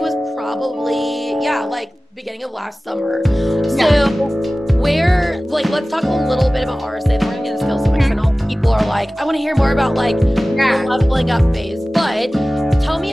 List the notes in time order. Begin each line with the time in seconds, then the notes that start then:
Already playing: D4 A4 C#5 E5 F#5
0.73 D4 A4 C#5 E5 A5
1.27 D4 A4 C#5 E5 G#5
2.85 E4 B4 C#5
3.24 A1 A3 E4 G#4 B4, kick, closed hi-hat, shaker
3.28 C#5
3.50 shaker
3.64 closed hi-hat
3.88 A1 A3 E4 G#4 B4 C#5, kick, shaker
4.04 snare, clap, closed hi-hat, shaker
4.29 shaker
4.42 closed hi-hat, shaker
4.67 kick, closed hi-hat, shaker
4.84 E2, closed hi-hat, shaker
5.08 kick, shaker
5.22 closed hi-hat, shaker
5.48 shaker
5.62 snare, clap, closed hi-hat, shaker
5.86 shaker
6.00 D2 D4 A4 C#5 E5, open hi-hat, shaker
6.04 F#5
6.25 shaker
6.39 kick, closed hi-hat, shaker
6.65 shaker
6.80 closed hi-hat
7.04 D4 A4 C#5 E5, kick, shaker
7.08 F#5
7.20 snare, clap, closed hi-hat, shaker
7.45 shaker
7.57 C#2 D4 A4 C#5 E5, closed hi-hat, shaker
7.61 A5
7.82 kick, closed hi-hat, shaker
8.00 C#2, kick, closed hi-hat, shaker
8.24 kick, shaker
8.38 G#1, closed hi-hat, shaker
8.64 kick, shaker
8.78 snare, clap, closed hi-hat, shaker
9.01 E5, shaker
9.15 G#5, open hi-hat, shaker
9.41 E5, shaker
9.55 A1 A3 E4 G#4 B4, kick, closed hi-hat, shaker
9.59 C#5
9.81 shaker
9.96 closed hi-hat
10.19 A1 A3 E4 G#4 B4, kick, shaker
10.24 C#5
10.36 snare, clap, closed hi-hat, shaker
10.61 shaker
10.73 closed hi-hat, shaker
10.98 kick, closed hi-hat, shaker
11.16 E2, closed hi-hat, shaker
11.39 kick, shaker
11.53 closed hi-hat, shaker
11.80 shaker
11.94 snare, clap, closed hi-hat, shaker
12.18 shaker
12.32 D2 D4 A4 C#5 E5 F#5, open hi-hat, shaker
12.57 shaker
12.71 kick, closed hi-hat, shaker
12.97 shaker